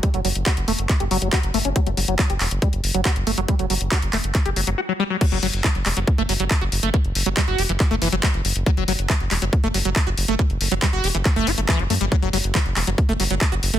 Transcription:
<<
  \new Staff \with { instrumentName = "Acid bass" } { \clef bass \time 4/4 \key e \dorian \tempo 4 = 139 g16 fis16 fis16 r16 fis'16 r16 a16 r8 g'16 fis16 fis16 fis'16 r16 a16 cis'16 | fis16 fis16 fis16 fis16 fis16 g'16 r8 g16 r8 fis16 fis'16 r16 a16 fis16 | g16 fis16 fis16 r16 fis'16 r16 a16 r8 g'16 fis16 fis16 fis'16 fis16 g16 fis16 | fis16 fis16 fis16 r16 e16 r16 g16 fis16 r16 a16 fis16 fis16 r16 fis'16 r16 a16 |
e16 r8 fis16 g16 fis'16 g'16 e16 r16 a16 e16 fis16 fis16 r8. | fis16 fis16 fis16 r16 e16 r16 g16 fis16 r16 a16 fis16 fis16 r16 fis'16 r16 a16 | e16 r8 fis16 g16 fis'16 g'16 e16 r16 a16 g'16 a16 e16 fis16 a16 g16 | fis16 fis16 fis16 r16 e16 r16 g16 fis16 r16 a16 fis16 fis16 r16 fis'16 r16 a16 | }
  \new Staff \with { instrumentName = "Analog synth bass" } { \clef bass \time 4/4 \key e \dorian r16 fis,,16 fis,,16 fis,,16 r16 fis,,16 e,,16 fis,,16 r16 fis,,16 fis,,16 fis,,16 r16 fis,,16 fis,,16 fis,,16 | r16 fis,,16 fis,,16 fis,,16 r16 fis,,16 e,,16 fis,,16 r16 fis,,16 fis,,16 fis,,16 r16 fis,,16 fis,,16 fis,,16 | r16 fis,,16 fis,,16 fis,,16 r16 fis,,16 e,,16 fis,,16 r16 fis,,16 fis,,16 fis,,16 r4 | r16 fis,,16 fis,,16 fis,,16 r16 fis,,16 e,,16 fis,,16 r16 fis,,16 fis,,16 fis,,16 r16 fis,,16 fis,,16 fis,,16 |
r16 fis,,16 fis,,16 fis,,16 r16 fis,,16 e,,16 fis,,16 r16 fis,,16 fis,,16 fis,,16 r16 fis,,16 fis,,16 fis,,16 | r16 fis,,16 fis,,16 fis,,16 r16 fis,,16 e,,16 fis,,16 r16 fis,,16 fis,,16 fis,,16 r16 fis,,16 fis,,16 fis,,16 | r16 fis,,16 fis,,16 fis,,16 r16 fis,,16 e,,16 fis,,16 r16 fis,,16 fis,,16 fis,,16 r16 fis,,16 fis,16 g,,16 | r16 fis,,16 fis,,16 fis,,16 r16 fis,,16 e,,16 fis,,16 r16 fis,,16 fis,,16 fis,,16 r16 fis,,16 fis,,16 fis,,16 | }
  \new DrumStaff \with { instrumentName = "Drums" } \drummode { \time 4/4 <hh bd>16 hh16 hho16 hh16 <hc hh bd>16 hh16 hho16 hh16 <hc hh bd>16 hh16 hho16 hh16 <hc hh bd>16 hh16 hho16 hh16 | <hh bd>16 hh16 hho16 hh16 <hc hh bd>16 hh16 <hc hho>16 hh16 <hh bd>16 hh16 hho16 hh16 <hc hh bd>16 hh16 hho16 hh16 | <hh bd>16 hh16 hho16 hh16 <hc hh bd>16 hh16 <hc hho>16 hh16 <hc hh bd>16 hh16 hho16 hh16 r4 | <cymc hh bd>16 hh16 hho16 hh16 <hc hh bd>16 hh16 <hc hho>16 hh16 <hh bd>16 hh16 hho16 hh16 <hc hh bd>16 hh16 hho16 hh16 |
<hh bd>16 hh16 hho16 hh16 <hc hh bd>16 hh16 hho16 hh16 <hc hh bd>16 hh16 hho16 hh16 <hc hh bd>16 hh16 hho16 hh16 | <hh bd>16 hh16 hho16 hh16 <hc hh bd>16 hh16 <hc hho>16 hh16 <hh bd>16 hh16 hho16 hh16 <hc hh bd>16 hh16 hho16 hh16 | <hh bd>16 hh16 hho16 hh16 <hc hh bd>16 hh16 hho16 hh16 <hc hh bd>16 hh16 hho16 hh16 <hc hh bd>16 hh16 hho16 hh16 | <hh bd>16 hh16 hho16 hh16 <hc hh bd>16 hh16 <hc hho>16 hh16 <hh bd>16 hh16 hho16 hh16 <hc hh bd>16 hh16 hho16 hh16 | }
>>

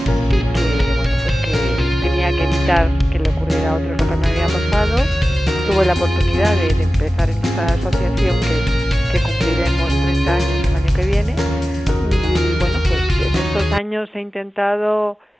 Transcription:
<<
  \new Staff \with { instrumentName = "Lead electric guitar" } { \time 4/4 \key bes \minor \tempo 4 = 122 r8 aes'8 bes'8 bes'8 des''8 c''8 bes'8 f'8~ | f'4. r2 r8 | r8 aes'8 bes'8 bes'8 des''8 c''8 bes'8 f'8~ | f'4. r2 r8 |
r8 aes'8 bes'8 bes'8 des''8 c''8 bes'8 f'8~ | f'4. r2 r8 | r8 aes'8 bes'8 bes'8 ges'8 f'8 ees'8 aes'8 | }
  \new Staff \with { instrumentName = "Upright piano" } { \time 4/4 \key bes \minor <des' f' bes'>8. <des' f' aes'>4.~ <des' f' aes'>16 r8 <des' f' bes'>4 | <des' f' aes'>8. <des' f' aes'>4.~ <des' f' aes'>16 r8 <des' f' aes'>4 | <ees' ges' bes'>8. <ees' ges' des''>4.~ <ees' ges' des''>16 r8 <ees' ges' bes'>4 | <c' f' aes'>8. <c' f' aes'>4.~ <c' f' aes'>16 r8 <c' f' aes'>4 |
<des' f' bes'>8. <des' f' bes'>4.~ <des' f' bes'>16 r8 <des' f' bes'>4 | <des' f' aes'>8. <des' f' bes'>4.~ <des' f' bes'>16 r8 <des' f' bes'>4 | <ees' ges' bes'>8. <ees' ges' aes'>4.~ <ees' ges' aes'>16 r8 <ees' ges' des''>4 | }
  \new Staff \with { instrumentName = "Upright piano" } { \clef bass \time 4/4 \key bes \minor bes,4. r2 r8 | des4. r2 r8 | ees4. r2 r8 | r1 |
bes,4. r2 r8 | des4. r2 r8 | ees4. r2 r8 | }
  \new Staff \with { instrumentName = "Fingered electric bass" } { \clef bass \time 4/4 \key bes \minor bes,,8. bes,,8. bes,,4 aes,,8 bes,,8 c,8 | des,8. des,8. des,4 ees,4. | ees,8. ees,8. ees,4 des,8 ees,8 ees,8 | f,8. f,8. f,4 aes,4. |
bes,,8. bes,,8. bes,,4 aes,,8 bes,,8 c,8 | des,8. des,8. des,4 ees,4. | ees,8. ees,8. ees,4 des,8 ees,8 ees,8 | }
  \new DrumStaff \with { instrumentName = "Drums" } \drummode { \time 4/4 <cymc bd>8 bd8 sn8 bd8 bd16 sn16 bd8 sn4 | r4 sn8 bd8 bd8 bd8 sn4 | <hh bd>16 hh16 <hh bd>16 hh16 <hh sn>8 <hh bd>16 hh16 <hh bd>16 sn16 <hh bd>16 hh16 <hh sn>16 hh16 hh16 hh16 | hh8 <hh bd>16 hh16 <hh sn>8 <hh bd>16 hh16 <hh bd>16 hh16 <hh bd>16 hh16 <hh sn>16 hh16 <hh bd>16 hh16 |
<hh bd>8 <hh bd>16 hh16 <hh sn>16 hh16 <hh bd>16 hh16 <hh bd>16 sn16 <hh bd>16 hh16 <hh sn>8 hh16 hh16 | hh8 hh16 hh16 <hh sn>8 <hh bd>16 hh16 <hh bd>16 sn16 <hh bd>16 hh16 <hh sn>8 hh16 hh16 | <hh bd>8 <hh bd>16 hh16 <hh sn>8 <hh bd>16 hh16 <hh bd>16 hh16 <hh bd>16 hh16 <hh sn>8 hh16 hh16 | }
>>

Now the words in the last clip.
y que, bueno, pues que tenía que evitar que le ocurriera a otros lo que me había pasado. Tuve la oportunidad de, de empezar en esta asociación que que cumpliremos 30 años el año que viene. Y bueno, pues en estos años he intentado